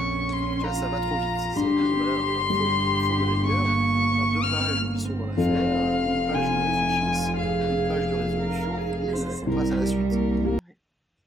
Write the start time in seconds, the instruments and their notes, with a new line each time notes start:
Already playing: double bass A#1, felt piano F2, cello C#4, violin C#6
0.33 violin C6
0.64 cello F4, violin A#5
1.56 double bass G1, felt piano G2, cello G4, violin C6
2.50 felt piano G3, cello G4
3.46 cello A#3, violin C#6
4.43 cello C4, violin F6
4.73 cello A#3
5.05 cello C4
5.36 double bass F1, felt piano F2, violin F5
6.34 felt piano C3, cello F4, violin G#5
6.68 cello E4
7.01 cello F4
7.37 cello G#4, violin F5
8.42 cello A#4
8.78 cello G#4
9.13 cello C5
9.46 felt piano C2, double bass C2, cello G3, violin A#4
9.80 felt piano G4, violin A#4
10.11 felt piano A#3, violin A#4
10.44 cello A#3, felt piano G4, violin A#4